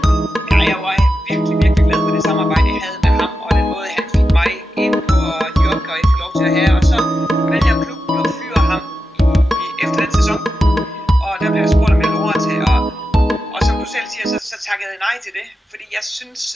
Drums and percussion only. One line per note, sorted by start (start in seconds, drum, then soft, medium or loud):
0.04 kick loud
0.35 cross-stick medium
0.51 kick medium
0.67 cross-stick medium
0.98 kick medium
1.62 kick medium
1.77 kick medium
1.93 cross-stick medium
2.25 cross-stick medium
2.56 kick loud
3.03 kick medium
3.19 cross-stick medium
3.51 kick medium
3.51 cross-stick medium
3.98 cross-stick medium
4.14 kick medium
4.30 kick medium
4.46 cross-stick medium
4.93 cross-stick medium
5.09 kick loud
5.41 cross-stick medium
5.56 kick medium
5.72 cross-stick medium
6.04 kick medium
6.67 kick medium
6.82 kick medium
6.98 cross-stick medium
7.30 cross-stick medium
7.62 kick loud
8.25 cross-stick medium
8.56 kick medium
8.56 cross-stick medium
9.19 kick medium
9.35 kick loud
9.51 cross-stick medium
9.98 cross-stick medium
10.14 kick loud
10.46 cross-stick medium
10.61 kick medium
10.77 cross-stick medium
11.09 kick loud
11.72 kick medium
11.88 kick loud
12.04 cross-stick medium
12.35 cross-stick medium
12.67 kick loud
13.14 kick medium
13.30 cross-stick medium
13.61 kick medium
13.61 cross-stick medium